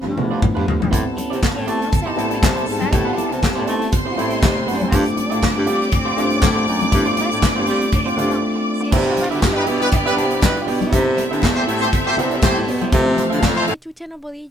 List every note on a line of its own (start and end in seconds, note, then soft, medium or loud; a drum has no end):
0.00 0.16 F3 loud
0.00 0.10 G3 medium
0.00 0.17 A3 medium
0.00 0.18 B3 medium
0.00 0.18 D4 loud
0.00 0.94 G4 medium
0.06 0.16 G2 medium
0.06 muted clean electric guitar stroke soft
0.16 0.29 E2 medium
0.16 0.63 F3 medium
0.16 0.64 A3 medium
0.16 0.64 B3 medium
0.16 0.24 D4 medium
0.16 muted clean electric guitar stroke soft
0.16 high tom medium
0.16 muted conga soft
0.16 low conga medium
0.24 0.67 E4 medium
0.31 0.41 F2 medium
0.31 0.40 G3 medium
0.31 0.41 D4 medium
0.31 0.41 F4 medium
0.31 0.42 D5 medium
0.42 muted clean electric guitar stroke soft
0.42 kick loud
0.42 mid tom medium
0.42 high conga medium
0.55 0.66 G2 medium
0.55 0.65 G3 medium
0.55 0.65 D4 medium
0.55 0.66 F4 medium
0.55 0.66 B4 medium
0.55 mid tom medium
0.66 0.80 G2 medium
0.66 muted clean electric guitar stroke soft
0.66 floor tom medium
0.66 high conga soft
0.80 0.91 G#2 medium
0.80 muted clean electric guitar stroke soft
0.80 floor tom medium
0.80 high conga medium
0.91 1.04 A2 loud
0.91 1.54 G3 medium
0.91 1.55 B3 medium
0.91 1.10 C4 medium
0.91 1.55 C4 medium
0.91 1.05 E4 medium
0.91 1.55 E4 medium
0.91 1.04 G4 medium
0.91 3.88 A4 medium
0.91 1.03 C5 medium
0.91 3.88 A5 medium
0.91 kick loud
0.91 closed hi-hat loud
0.91 muted conga medium
1.05 muted clean electric guitar stroke soft
1.17 muted clean electric guitar stroke soft
1.17 closed hi-hat medium
1.17 muted conga medium
1.30 1.41 C3 medium
1.30 1.44 C4 medium
1.30 1.44 E4 medium
1.30 1.44 G4 medium
1.30 1.43 D5 medium
1.30 closed hi-hat soft
1.43 kick loud
1.43 snare medium
1.43 clap medium
1.43 high conga medium
1.56 1.66 A2 medium
1.56 muted clean electric guitar stroke soft
1.66 1.89 A3 loud
1.66 1.85 C4 medium
1.66 1.80 E4 medium
1.66 1.80 G4 medium
1.66 1.80 D5 medium
1.66 closed hi-hat medium
1.81 muted clean electric guitar stroke soft
1.81 closed hi-hat soft
1.92 muted clean electric guitar stroke soft
1.92 kick loud
1.92 closed hi-hat medium
1.92 low conga medium
2.06 2.15 C4 medium
2.06 2.16 E4 medium
2.06 2.16 G4 medium
2.06 2.17 C5 medium
2.16 2.39 A2 medium
2.16 2.63 G3 medium
2.16 2.63 B3 medium
2.16 2.32 C4 medium
2.16 2.64 C4 medium
2.16 2.30 E4 medium
2.16 2.64 E4 medium
2.16 2.30 G4 medium
2.16 2.29 C5 medium
2.16 closed hi-hat medium
2.16 muted conga soft
2.31 muted clean electric guitar stroke soft
2.31 closed hi-hat soft
2.42 2.64 C3 medium
2.42 muted clean electric guitar stroke soft
2.42 kick loud
2.42 snare loud
2.42 clap loud
2.42 high conga medium
2.56 2.65 C4 medium
2.56 2.66 E4 medium
2.56 2.66 G4 medium
2.56 2.66 C5 medium
2.56 closed hi-hat soft
2.67 2.89 G#2 medium
2.67 muted clean electric guitar stroke soft
2.67 open hi-hat medium
2.81 muted clean electric guitar stroke soft
2.81 closed hi-hat soft
2.81 high conga medium
2.91 3.05 A2 loud
2.91 3.55 G3 medium
2.91 3.55 B3 medium
2.91 3.55 C4 medium
2.91 3.56 G4 medium
2.91 muted clean electric guitar stroke medium
2.91 kick loud
2.91 closed hi-hat medium
2.91 muted conga medium
3.05 3.15 C4 medium
3.05 3.16 E4 medium
3.05 3.16 G4 medium
3.05 3.17 C5 medium
3.16 3.32 C4 medium
3.16 3.31 E4 medium
3.16 3.30 G4 medium
3.16 3.31 D5 medium
3.16 closed hi-hat medium
3.16 muted conga medium
3.31 3.41 C3 medium
3.31 muted clean electric guitar stroke soft
3.31 closed hi-hat soft
3.42 muted clean electric guitar stroke soft
3.42 kick medium
3.42 snare medium
3.42 clap medium
3.42 high conga medium
3.55 3.66 A2 loud
3.55 3.65 C4 medium
3.55 3.66 E4 medium
3.55 3.67 G4 medium
3.55 3.67 C5 medium
3.67 3.89 A3 loud
3.67 3.85 C4 medium
3.67 3.81 E4 medium
3.67 3.81 G4 medium
3.67 3.80 C5 loud
3.67 closed hi-hat medium
3.81 muted clean electric guitar stroke soft
3.81 closed hi-hat soft
3.92 4.90 C5 medium
3.92 4.90 C6 medium
3.92 muted clean electric guitar stroke soft
3.92 kick loud
3.92 closed hi-hat medium
4.05 4.15 C4 medium
4.05 4.15 E4 medium
4.05 4.16 G4 medium
4.05 4.16 C5 medium
4.16 4.39 A2 medium
4.16 4.64 G3 medium
4.16 4.64 A3 medium
4.16 4.35 C4 medium
4.16 4.64 C4 medium
4.16 4.30 E4 medium
4.16 4.64 E4 medium
4.16 4.30 G4 loud
4.16 4.29 C5 medium
4.16 closed hi-hat medium
4.16 muted conga soft
4.31 muted clean electric guitar stroke soft
4.31 closed hi-hat soft
4.43 4.64 C3 medium
4.43 kick loud
4.43 snare loud
4.43 clap loud
4.43 high conga medium
4.56 muted clean electric guitar stroke soft
4.67 4.89 F#2 medium
4.67 4.88 C4 medium
4.67 4.81 E4 medium
4.67 4.80 G4 medium
4.67 4.80 C5 medium
4.67 open hi-hat medium
4.81 muted clean electric guitar stroke medium
4.81 closed hi-hat soft
4.81 high conga medium
4.91 5.04 G2 loud
4.91 5.55 A3 medium
4.91 4.99 B3 medium
4.91 5.10 C4 medium
4.91 5.56 D4 medium
4.91 5.05 F4 medium
4.91 5.56 F4 medium
4.91 5.05 G4 medium
4.91 5.05 C5 loud
4.91 8.88 D5 medium
4.91 8.88 D6 loud
4.91 kick loud
4.91 closed hi-hat medium
4.91 muted conga medium
4.99 5.58 C4 medium
5.06 muted clean electric guitar stroke soft
5.06 closed hi-hat soft
5.16 muted clean electric guitar stroke soft
5.16 closed hi-hat medium
5.16 muted conga medium
5.30 5.42 A2 medium
5.30 5.44 C4 medium
5.30 5.44 F4 medium
5.30 5.43 G4 medium
5.30 5.43 D5 medium
5.30 closed hi-hat soft
5.42 kick medium
5.42 snare medium
5.42 clap medium
5.42 tambourine loud
5.42 high conga medium
5.55 5.66 G2 loud
5.55 muted clean electric guitar stroke soft
5.66 5.89 G3 loud
5.66 5.85 C4 medium
5.66 5.80 F4 medium
5.66 5.80 G4 medium
5.66 5.80 D5 loud
5.66 closed hi-hat medium
5.81 muted clean electric guitar stroke soft
5.81 closed hi-hat soft
5.92 muted clean electric guitar stroke soft
5.92 kick loud
5.92 closed hi-hat medium
5.92 low conga medium
6.05 6.15 C4 medium
6.05 6.16 F4 medium
6.05 6.16 G4 medium
6.05 6.17 C5 medium
6.16 6.39 G2 medium
6.16 6.64 A3 medium
6.16 6.32 C4 medium
6.16 6.64 C4 medium
6.16 6.64 D4 medium
6.16 6.31 F4 medium
6.16 6.65 F4 medium
6.16 6.30 G4 medium
6.16 6.30 C5 medium
6.16 closed hi-hat medium
6.16 muted conga soft
6.30 muted clean electric guitar stroke soft
6.30 closed hi-hat soft
6.41 6.64 A2 loud
6.41 muted clean electric guitar stroke soft
6.41 kick loud
6.41 snare loud
6.41 clap medium
6.41 tambourine medium
6.41 high conga medium
6.55 6.66 C4 medium
6.55 6.66 F4 medium
6.55 6.66 G4 medium
6.55 6.67 C5 medium
6.67 6.89 F#2 medium
6.67 muted clean electric guitar stroke soft
6.67 open hi-hat medium
6.81 muted clean electric guitar stroke soft
6.81 closed hi-hat soft
6.81 high conga medium
6.92 7.04 G2 loud
6.92 7.55 A3 medium
6.92 6.99 B3 medium
6.92 7.56 D4 medium
6.92 7.56 E4 medium
6.92 muted clean electric guitar stroke soft
6.92 kick loud
6.92 closed hi-hat medium
6.92 muted conga medium
6.99 7.58 C4 medium
7.06 7.16 C4 medium
7.06 7.17 F4 medium
7.06 7.17 G4 medium
7.06 7.19 C5 medium
7.06 closed hi-hat soft
7.17 7.33 C4 medium
7.17 7.31 F4 medium
7.17 7.31 G4 medium
7.17 7.31 D5 medium
7.17 closed hi-hat medium
7.17 muted conga medium
7.31 7.41 A2 medium
7.31 muted clean electric guitar stroke medium
7.31 closed hi-hat soft
7.42 muted clean electric guitar stroke soft
7.42 kick loud
7.42 snare loud
7.42 clap medium
7.42 tambourine loud
7.42 high conga medium
7.56 7.66 G2 medium
7.56 7.65 C4 medium
7.56 7.66 F4 medium
7.56 7.66 G4 medium
7.56 7.66 C5 medium
7.66 7.89 G3 loud
7.66 7.85 C4 loud
7.66 7.81 F4 medium
7.66 7.80 G4 medium
7.66 7.79 C5 loud
7.66 closed hi-hat medium
7.80 muted clean electric guitar stroke medium
7.80 closed hi-hat soft
7.91 muted clean electric guitar stroke soft
7.91 kick loud
7.91 closed hi-hat medium
8.06 8.15 C4 medium
8.06 8.16 F4 medium
8.06 8.16 G4 medium
8.06 8.17 C5 medium
8.06 closed hi-hat soft
8.16 8.39 G2 medium
8.16 8.64 A3 medium
8.16 8.35 C4 medium
8.16 8.64 C4 medium
8.16 8.64 D4 medium
8.16 8.30 F4 medium
8.16 8.64 F4 loud
8.16 8.30 G4 medium
8.16 8.29 C5 loud
8.16 closed hi-hat medium
8.16 low conga medium
8.30 muted clean electric guitar stroke soft
8.30 closed hi-hat soft
8.42 muted clean electric guitar stroke soft
8.56 muted clean electric guitar stroke soft
8.81 muted clean electric guitar stroke soft
8.91 9.26 C3 loud
8.91 9.55 G3 medium
8.91 10.88 B3 medium
8.91 9.56 B3 medium
8.91 9.10 D4 medium
8.91 9.56 D4 medium
8.91 9.00 D#4 medium
8.91 10.88 G4 medium
8.91 9.05 G4 medium
8.91 9.05 B4 medium
8.91 10.88 D5 loud
8.91 9.04 E5 loud
8.91 kick loud
8.91 crash loud
8.91 muted conga medium
9.00 9.59 E4 medium
9.06 muted clean electric guitar stroke soft
9.16 muted clean electric guitar stroke soft
9.16 closed hi-hat medium
9.16 muted conga medium
9.31 9.41 D3 medium
9.31 9.44 D4 medium
9.31 9.44 G4 medium
9.31 9.44 B4 medium
9.31 9.44 E5 medium
9.31 closed hi-hat soft
9.42 9.64 G2 loud
9.42 kick medium
9.42 snare medium
9.42 clap medium
9.42 tambourine loud
9.42 high conga medium
9.55 9.63 G3 medium
9.55 9.63 E4 loud
9.55 9.63 B4 loud
9.55 muted clean electric guitar stroke soft
9.67 9.89 B2 loud
9.67 9.85 D4 medium
9.67 9.80 G4 medium
9.67 9.80 B4 medium
9.67 9.79 E5 medium
9.67 closed hi-hat medium
9.80 9.88 G3 loud
9.80 9.88 E4 loud
9.80 9.88 B4 loud
9.80 muted clean electric guitar stroke soft
9.80 closed hi-hat soft
9.92 muted clean electric guitar stroke soft
9.92 kick loud
9.92 closed hi-hat medium
10.06 10.13 G3 loud
10.06 10.15 D4 medium
10.06 10.13 E4 medium
10.06 10.16 G4 medium
10.06 10.13 B4 loud
10.06 10.17 B4 medium
10.06 10.18 E5 medium
10.06 closed hi-hat soft
10.16 10.39 C3 medium
10.16 10.63 G3 medium
10.16 10.64 B3 medium
10.16 10.32 D4 medium
10.16 10.64 D4 medium
10.16 10.64 E4 medium
10.16 10.31 G4 medium
10.16 10.31 B4 medium
10.16 10.31 G5 medium
10.16 closed hi-hat medium
10.16 muted conga soft
10.31 muted clean electric guitar stroke soft
10.31 closed hi-hat soft
10.41 10.64 B2 medium
10.41 10.58 G3 medium
10.41 10.58 E4 medium
10.41 10.58 B4 loud
10.41 kick loud
10.41 snare loud
10.41 clap loud
10.41 tambourine medium
10.41 high conga medium
10.56 muted clean electric guitar stroke medium
10.56 closed hi-hat soft
10.67 10.89 B2 loud
10.67 10.86 D4 medium
10.67 10.81 G4 medium
10.67 10.80 B4 medium
10.67 10.80 G5 medium
10.67 open hi-hat medium
10.81 muted clean electric guitar stroke medium
10.81 closed hi-hat soft
10.81 high conga medium
10.91 11.26 C3 loud
10.91 11.55 G3 medium
10.91 11.55 B3 medium
10.91 11.55 C4 medium
10.91 12.88 C4 medium
10.91 10.99 D4 medium
10.91 11.10 E4 medium
10.91 11.06 G4 medium
10.91 12.88 A4 medium
10.91 11.05 C5 medium
10.91 11.04 E5 medium
10.91 12.88 E5 loud
10.91 kick loud
10.91 closed hi-hat loud
10.91 muted conga medium
10.99 11.58 E4 medium
11.06 muted clean electric guitar stroke soft
11.17 muted clean electric guitar stroke soft
11.17 closed hi-hat medium
11.17 muted conga medium
11.31 11.41 D3 medium
11.31 11.44 E4 medium
11.31 11.44 G4 medium
11.31 11.44 C5 medium
11.31 11.44 E5 medium
11.31 closed hi-hat soft
11.42 11.64 E2 loud
11.42 kick medium
11.42 snare loud
11.42 clap medium
11.42 tambourine loud
11.42 high conga medium
11.56 11.63 A3 medium
11.56 11.63 G4 loud
11.56 11.63 C5 loud
11.56 muted clean electric guitar stroke medium
11.67 11.89 A2 loud
11.67 11.86 E4 medium
11.67 11.82 G4 loud
11.67 11.81 C5 medium
11.67 11.80 E5 medium
11.67 closed hi-hat medium
11.81 11.88 A3 loud
11.81 11.88 G4 loud
11.81 11.89 C5 loud
11.81 muted clean electric guitar stroke soft
11.81 closed hi-hat soft
11.93 kick loud
11.93 closed hi-hat medium
12.06 12.13 A3 loud
12.06 12.13 G4 loud
12.06 12.13 C5 loud
12.06 muted clean electric guitar stroke medium
12.17 12.39 C3 medium
12.17 12.64 G3 medium
12.17 12.64 B3 medium
12.17 12.64 C4 medium
12.17 12.36 E4 medium
12.17 12.32 G4 medium
12.17 12.65 G4 medium
12.17 12.32 C5 medium
12.17 12.31 E5 medium
12.17 closed hi-hat medium
12.17 low conga medium
12.31 muted clean electric guitar stroke soft
12.31 closed hi-hat soft
12.42 12.64 A2 loud
12.42 12.58 A3 medium
12.42 12.61 E4 medium
12.42 12.59 G4 loud
12.42 12.57 G4 medium
12.42 12.58 C5 loud
12.42 12.56 C5 medium
12.42 12.56 E5 medium
12.42 kick loud
12.42 snare loud
12.42 clap loud
12.42 tambourine medium
12.42 high conga loud
12.57 muted clean electric guitar stroke soft
12.67 12.89 B2 medium
12.67 muted clean electric guitar stroke medium
12.67 open hi-hat medium
12.81 12.92 E4 medium
12.81 12.93 G4 medium
12.81 12.93 C5 medium
12.81 12.93 G5 medium
12.81 closed hi-hat soft
12.81 high conga medium
12.91 13.26 C3 loud
12.91 13.56 E3 medium
12.91 13.55 A3 medium
12.91 13.74 C4 medium
12.91 13.11 C4 medium
12.91 13.56 C4 medium
12.91 13.06 F4 medium
12.91 13.74 A4 medium
12.91 13.06 A4 medium
12.91 13.05 E5 medium
12.91 13.74 F5 loud
12.91 kick loud
12.91 closed hi-hat medium
12.91 muted conga medium
12.98 13.58 F3 medium
13.06 muted clean electric guitar stroke soft
13.17 muted clean electric guitar stroke soft
13.17 closed hi-hat medium
13.17 muted conga medium
13.30 13.44 D3 loud
13.30 13.44 C4 medium
13.30 13.44 F4 medium
13.30 13.43 A4 medium
13.30 13.43 E5 medium
13.30 closed hi-hat soft
13.43 13.64 F2 loud
13.43 kick medium
13.43 snare loud
13.43 clap medium
13.43 tambourine loud
13.43 high conga medium
13.56 13.63 A3 loud
13.56 13.63 F4 medium
13.56 13.63 C5 loud
13.56 muted clean electric guitar stroke soft
13.67 13.74 A2 loud
13.67 13.74 C4 medium
13.67 13.74 F4 medium
13.67 13.74 A4 loud
13.67 13.74 E5 medium
13.67 closed hi-hat medium